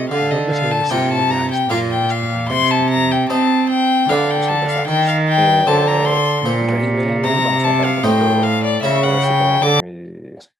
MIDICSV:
0, 0, Header, 1, 4, 480
1, 0, Start_track
1, 0, Tempo, 793651
1, 65, Time_signature, 3, 2, 24, 8
1, 5928, End_track
2, 0, Start_track
2, 0, Title_t, "Violin"
2, 0, Program_c, 0, 40
2, 57, Note_on_c, 0, 77, 88
2, 186, Note_on_c, 0, 75, 79
2, 195, Note_off_c, 0, 77, 0
2, 300, Note_off_c, 0, 75, 0
2, 304, Note_on_c, 0, 77, 88
2, 430, Note_on_c, 0, 81, 77
2, 439, Note_off_c, 0, 77, 0
2, 545, Note_on_c, 0, 79, 84
2, 554, Note_off_c, 0, 81, 0
2, 667, Note_off_c, 0, 79, 0
2, 674, Note_on_c, 0, 81, 85
2, 789, Note_on_c, 0, 82, 92
2, 798, Note_off_c, 0, 81, 0
2, 909, Note_off_c, 0, 82, 0
2, 915, Note_on_c, 0, 79, 81
2, 1025, Note_off_c, 0, 79, 0
2, 1029, Note_on_c, 0, 77, 89
2, 1077, Note_off_c, 0, 77, 0
2, 1154, Note_on_c, 0, 79, 84
2, 1269, Note_on_c, 0, 77, 85
2, 1278, Note_off_c, 0, 79, 0
2, 1503, Note_off_c, 0, 77, 0
2, 1507, Note_on_c, 0, 84, 100
2, 1637, Note_on_c, 0, 81, 90
2, 1646, Note_off_c, 0, 84, 0
2, 1751, Note_off_c, 0, 81, 0
2, 1755, Note_on_c, 0, 82, 101
2, 1880, Note_on_c, 0, 79, 89
2, 1889, Note_off_c, 0, 82, 0
2, 1986, Note_off_c, 0, 79, 0
2, 1990, Note_on_c, 0, 81, 90
2, 2228, Note_off_c, 0, 81, 0
2, 2234, Note_on_c, 0, 79, 98
2, 2475, Note_on_c, 0, 77, 91
2, 2484, Note_off_c, 0, 79, 0
2, 2599, Note_on_c, 0, 79, 88
2, 2608, Note_off_c, 0, 77, 0
2, 2711, Note_on_c, 0, 81, 90
2, 2720, Note_off_c, 0, 79, 0
2, 2829, Note_off_c, 0, 81, 0
2, 2833, Note_on_c, 0, 77, 85
2, 2943, Note_off_c, 0, 77, 0
2, 2946, Note_on_c, 0, 79, 100
2, 3067, Note_off_c, 0, 79, 0
2, 3072, Note_on_c, 0, 77, 89
2, 3120, Note_off_c, 0, 77, 0
2, 3192, Note_on_c, 0, 79, 110
2, 3428, Note_on_c, 0, 81, 97
2, 3437, Note_off_c, 0, 79, 0
2, 3552, Note_on_c, 0, 82, 93
2, 3561, Note_off_c, 0, 81, 0
2, 3661, Note_on_c, 0, 84, 99
2, 3670, Note_off_c, 0, 82, 0
2, 3900, Note_off_c, 0, 84, 0
2, 4377, Note_on_c, 0, 82, 106
2, 4619, Note_on_c, 0, 81, 93
2, 4628, Note_off_c, 0, 82, 0
2, 4742, Note_on_c, 0, 77, 87
2, 4751, Note_off_c, 0, 81, 0
2, 4857, Note_on_c, 0, 79, 99
2, 4866, Note_off_c, 0, 77, 0
2, 5096, Note_on_c, 0, 77, 99
2, 5105, Note_off_c, 0, 79, 0
2, 5218, Note_off_c, 0, 77, 0
2, 5223, Note_on_c, 0, 74, 101
2, 5332, Note_off_c, 0, 74, 0
2, 5336, Note_on_c, 0, 76, 98
2, 5463, Note_on_c, 0, 78, 99
2, 5472, Note_off_c, 0, 76, 0
2, 5579, Note_on_c, 0, 79, 104
2, 5588, Note_off_c, 0, 78, 0
2, 5819, Note_on_c, 0, 86, 112
2, 5828, Note_off_c, 0, 79, 0
2, 5928, Note_off_c, 0, 86, 0
2, 5928, End_track
3, 0, Start_track
3, 0, Title_t, "Harpsichord"
3, 0, Program_c, 1, 6
3, 69, Note_on_c, 1, 50, 51
3, 526, Note_off_c, 1, 50, 0
3, 550, Note_on_c, 1, 48, 54
3, 550, Note_on_c, 1, 58, 45
3, 552, Note_on_c, 1, 65, 46
3, 555, Note_on_c, 1, 70, 52
3, 895, Note_off_c, 1, 58, 0
3, 897, Note_off_c, 1, 65, 0
3, 898, Note_off_c, 1, 70, 0
3, 1005, Note_off_c, 1, 48, 0
3, 1029, Note_on_c, 1, 58, 44
3, 1031, Note_on_c, 1, 46, 56
3, 1032, Note_on_c, 1, 65, 47
3, 1034, Note_on_c, 1, 70, 52
3, 1376, Note_off_c, 1, 58, 0
3, 1378, Note_off_c, 1, 65, 0
3, 1379, Note_off_c, 1, 70, 0
3, 1487, Note_off_c, 1, 46, 0
3, 1512, Note_on_c, 1, 48, 60
3, 1970, Note_off_c, 1, 48, 0
3, 1995, Note_on_c, 1, 60, 58
3, 1998, Note_on_c, 1, 63, 49
3, 2000, Note_on_c, 1, 72, 54
3, 2342, Note_off_c, 1, 63, 0
3, 2343, Note_off_c, 1, 72, 0
3, 2451, Note_off_c, 1, 60, 0
3, 2476, Note_on_c, 1, 50, 60
3, 2480, Note_on_c, 1, 62, 48
3, 2482, Note_on_c, 1, 71, 48
3, 2929, Note_off_c, 1, 50, 0
3, 2931, Note_off_c, 1, 62, 0
3, 2932, Note_off_c, 1, 71, 0
3, 2953, Note_on_c, 1, 51, 61
3, 3407, Note_off_c, 1, 51, 0
3, 3430, Note_on_c, 1, 50, 63
3, 3431, Note_on_c, 1, 60, 52
3, 3436, Note_on_c, 1, 72, 54
3, 3772, Note_off_c, 1, 60, 0
3, 3775, Note_off_c, 1, 72, 0
3, 3879, Note_off_c, 1, 50, 0
3, 3903, Note_on_c, 1, 46, 64
3, 3905, Note_on_c, 1, 60, 54
3, 3907, Note_on_c, 1, 72, 56
3, 4247, Note_off_c, 1, 60, 0
3, 4248, Note_off_c, 1, 72, 0
3, 4355, Note_off_c, 1, 46, 0
3, 4379, Note_on_c, 1, 48, 66
3, 4834, Note_off_c, 1, 48, 0
3, 4861, Note_on_c, 1, 45, 64
3, 4861, Note_on_c, 1, 57, 54
3, 4862, Note_on_c, 1, 63, 54
3, 4864, Note_on_c, 1, 72, 56
3, 5207, Note_off_c, 1, 57, 0
3, 5208, Note_off_c, 1, 63, 0
3, 5209, Note_off_c, 1, 72, 0
3, 5317, Note_off_c, 1, 45, 0
3, 5341, Note_on_c, 1, 49, 65
3, 5342, Note_on_c, 1, 61, 54
3, 5346, Note_on_c, 1, 64, 51
3, 5350, Note_on_c, 1, 70, 50
3, 5800, Note_off_c, 1, 49, 0
3, 5801, Note_off_c, 1, 61, 0
3, 5803, Note_off_c, 1, 64, 0
3, 5805, Note_off_c, 1, 70, 0
3, 5824, Note_on_c, 1, 50, 63
3, 5928, Note_off_c, 1, 50, 0
3, 5928, End_track
4, 0, Start_track
4, 0, Title_t, "Cello"
4, 0, Program_c, 2, 42
4, 64, Note_on_c, 2, 50, 75
4, 538, Note_off_c, 2, 50, 0
4, 549, Note_on_c, 2, 48, 69
4, 1019, Note_off_c, 2, 48, 0
4, 1029, Note_on_c, 2, 46, 69
4, 1510, Note_on_c, 2, 48, 83
4, 1519, Note_off_c, 2, 46, 0
4, 1990, Note_off_c, 2, 48, 0
4, 1994, Note_on_c, 2, 60, 71
4, 2465, Note_off_c, 2, 60, 0
4, 2472, Note_on_c, 2, 50, 73
4, 2941, Note_off_c, 2, 50, 0
4, 2950, Note_on_c, 2, 51, 84
4, 3420, Note_off_c, 2, 51, 0
4, 3428, Note_on_c, 2, 50, 78
4, 3893, Note_off_c, 2, 50, 0
4, 3901, Note_on_c, 2, 46, 78
4, 4379, Note_on_c, 2, 48, 89
4, 4388, Note_off_c, 2, 46, 0
4, 4858, Note_on_c, 2, 45, 78
4, 4867, Note_off_c, 2, 48, 0
4, 5336, Note_off_c, 2, 45, 0
4, 5340, Note_on_c, 2, 49, 75
4, 5814, Note_off_c, 2, 49, 0
4, 5820, Note_on_c, 2, 50, 90
4, 5928, Note_off_c, 2, 50, 0
4, 5928, End_track
0, 0, End_of_file